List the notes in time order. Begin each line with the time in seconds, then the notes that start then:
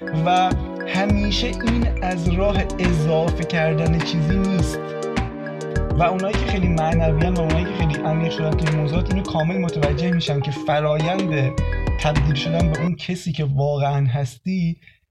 Already playing: F#3 C#4 E4 B4
0.08 claves
0.37 closed hi-hat
0.51 C#2, kick, closed hi-hat, claves
0.80 claves
0.95 closed hi-hat
1.09 F#1, kick, closed hi-hat
1.24 claves
1.53 closed hi-hat
1.60 claves
1.68 B1, clap, closed hi-hat
1.82 kick
1.97 F#1, claves
2.11 closed hi-hat
2.26 D#1 D#3 A#3 G4 D5, closed hi-hat
2.41 G4
2.55 G5, kick, claves
2.70 D4, closed hi-hat
2.84 A#1, clap, closed hi-hat, claves
2.99 A#4
3.13 G4
3.28 D#4, kick, closed hi-hat, claves
3.42 A#4, closed hi-hat
3.57 claves
3.72 G4
3.86 G5, kick, closed hi-hat
4.01 D4, clap, closed hi-hat, claves
4.30 D#1 A#4, claves
4.44 G4, closed hi-hat
4.59 D#4, kick, closed hi-hat
4.74 A#4, claves
5.03 G4, closed hi-hat
5.17 A#1 G5, kick, clap, closed hi-hat
5.32 D4
5.46 claves
5.61 A#4, closed hi-hat
5.76 D#1 G4, closed hi-hat, claves
5.90 D#4, kick
6.05 A#4
6.19 closed hi-hat, claves
6.34 A#1 G4, clap, closed hi-hat
6.48 G5, kick, claves
6.63 D#1 D4
6.77 closed hi-hat
6.92 G#1 G#3 D#4 F#4 B4, closed hi-hat, claves
7.07 G#4
7.21 F#4, kick, claves
7.36 B4, closed hi-hat
7.50 D#2, clap, closed hi-hat
7.65 G#4, claves
7.79 G#5, kick
7.94 D#4, closed hi-hat, claves
8.23 B4
8.38 G#4, claves
8.52 F#4, kick, closed hi-hat
8.62 closed hi-hat
8.67 B4, clap, closed hi-hat, claves
8.72 closed hi-hat
8.96 G#1 G#4
9.10 G#5, kick, closed hi-hat, claves
9.25 D#4, closed hi-hat
9.40 claves
9.54 B4
9.69 G#4, closed hi-hat
9.83 D#2 F#4, kick, clap, closed hi-hat, claves
9.98 B4
10.12 claves
10.27 G#4, closed hi-hat
10.42 G#5
10.56 D#4
10.85 D#5
11.00 C#5 G#5, snare
11.14 D#4
11.19 snare
11.29 D#4
11.58 E1 E3 B3 D4 G4 B4, closed hi-hat
11.73 claves
11.87 kick
12.02 closed hi-hat
12.16 B1, clap, closed hi-hat
12.31 claves
12.45 D5
12.60 kick, closed hi-hat
12.75 C#5, closed hi-hat, claves